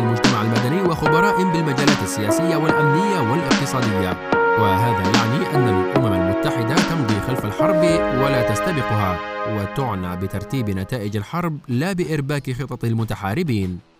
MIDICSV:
0, 0, Header, 1, 4, 480
1, 0, Start_track
1, 0, Tempo, 408163
1, 1245, Time_signature, 4, 2, 24, 8
1, 15393, End_track
2, 0, Start_track
2, 0, Title_t, "Grand piano"
2, 0, Program_c, 0, 0
2, 0, Note_on_c, 0, 66, 88
2, 1157, Note_off_c, 0, 66, 0
2, 1244, Note_on_c, 0, 70, 98
2, 1876, Note_off_c, 0, 70, 0
2, 2685, Note_on_c, 0, 64, 83
2, 3003, Note_off_c, 0, 64, 0
2, 3165, Note_on_c, 0, 70, 89
2, 4997, Note_off_c, 0, 70, 0
2, 5085, Note_on_c, 0, 70, 92
2, 5717, Note_off_c, 0, 70, 0
2, 6524, Note_on_c, 0, 66, 84
2, 6842, Note_off_c, 0, 66, 0
2, 7004, Note_on_c, 0, 64, 88
2, 8836, Note_off_c, 0, 64, 0
2, 8925, Note_on_c, 0, 63, 81
2, 12507, Note_off_c, 0, 63, 0
2, 15393, End_track
3, 0, Start_track
3, 0, Title_t, "Supersaw synth"
3, 0, Program_c, 1, 81
3, 0, Note_on_c, 1, 44, 84
3, 0, Note_on_c, 1, 56, 74
3, 0, Note_on_c, 1, 63, 76
3, 0, Note_on_c, 1, 71, 88
3, 1198, Note_off_c, 1, 44, 0
3, 1199, Note_off_c, 1, 56, 0
3, 1199, Note_off_c, 1, 63, 0
3, 1199, Note_off_c, 1, 71, 0
3, 1245, Note_on_c, 1, 42, 82
3, 1245, Note_on_c, 1, 54, 76
3, 1245, Note_on_c, 1, 61, 75
3, 1245, Note_on_c, 1, 70, 90
3, 8878, Note_off_c, 1, 42, 0
3, 8878, Note_off_c, 1, 54, 0
3, 8878, Note_off_c, 1, 61, 0
3, 8878, Note_off_c, 1, 70, 0
3, 8925, Note_on_c, 1, 56, 81
3, 8925, Note_on_c, 1, 72, 77
3, 8925, Note_on_c, 1, 75, 88
3, 8926, Note_on_c, 1, 68, 76
3, 12508, Note_off_c, 1, 56, 0
3, 12508, Note_off_c, 1, 72, 0
3, 12508, Note_off_c, 1, 75, 0
3, 12509, Note_off_c, 1, 68, 0
3, 15393, End_track
4, 0, Start_track
4, 0, Title_t, "Drums"
4, 285, Note_on_c, 9, 38, 114
4, 402, Note_off_c, 9, 38, 0
4, 655, Note_on_c, 9, 38, 36
4, 772, Note_off_c, 9, 38, 0
4, 1005, Note_on_c, 9, 36, 63
4, 1123, Note_off_c, 9, 36, 0
4, 1245, Note_on_c, 9, 36, 116
4, 1363, Note_off_c, 9, 36, 0
4, 2095, Note_on_c, 9, 38, 35
4, 2205, Note_off_c, 9, 38, 0
4, 2205, Note_on_c, 9, 38, 110
4, 2322, Note_off_c, 9, 38, 0
4, 3165, Note_on_c, 9, 36, 111
4, 3283, Note_off_c, 9, 36, 0
4, 4125, Note_on_c, 9, 38, 107
4, 4243, Note_off_c, 9, 38, 0
4, 4495, Note_on_c, 9, 38, 33
4, 4612, Note_off_c, 9, 38, 0
4, 4845, Note_on_c, 9, 36, 55
4, 4963, Note_off_c, 9, 36, 0
4, 5085, Note_on_c, 9, 36, 111
4, 5203, Note_off_c, 9, 36, 0
4, 5934, Note_on_c, 9, 38, 31
4, 6044, Note_off_c, 9, 38, 0
4, 6044, Note_on_c, 9, 38, 104
4, 6162, Note_off_c, 9, 38, 0
4, 7004, Note_on_c, 9, 36, 113
4, 7122, Note_off_c, 9, 36, 0
4, 7964, Note_on_c, 9, 38, 109
4, 8082, Note_off_c, 9, 38, 0
4, 8334, Note_on_c, 9, 38, 34
4, 8452, Note_off_c, 9, 38, 0
4, 8685, Note_on_c, 9, 36, 58
4, 8802, Note_off_c, 9, 36, 0
4, 15393, End_track
0, 0, End_of_file